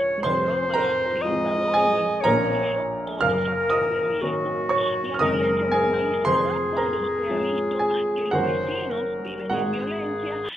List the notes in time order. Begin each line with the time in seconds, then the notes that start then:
Already playing: C#1 C#2 F3 A#3 C#4 C#5 C#6
0.22 F1 F2 C5 C6
0.74 A#4 A#5
1.22 F3 G#3 D#5
1.26 C4
1.74 G#4 G#5
2.21 C#5 A#5
2.25 A#1 A#2 F3 A#3 C#4 A#4
3.21 F#1 F#2 A#4 F5 F6
3.70 D#5 D#6
4.22 D#3 A#3 C#4 F#4
4.69 C#5 C#6
5.14 F6
5.19 F#1 F#2 D#3 G#3 C4 A#4 D#5 D#6
5.72 G#4 G#5
6.25 F1 F2 G#4 C5 C6
6.77 A#4 A#5
7.29 F3 G#3 C#4
7.79 G#4 G#5
8.31 F#1 F#2 D#3 A#3 C#4 F#4 C5 F#5
8.90 A#4
9.50 G#1 G#2 F#4 G#4 F#5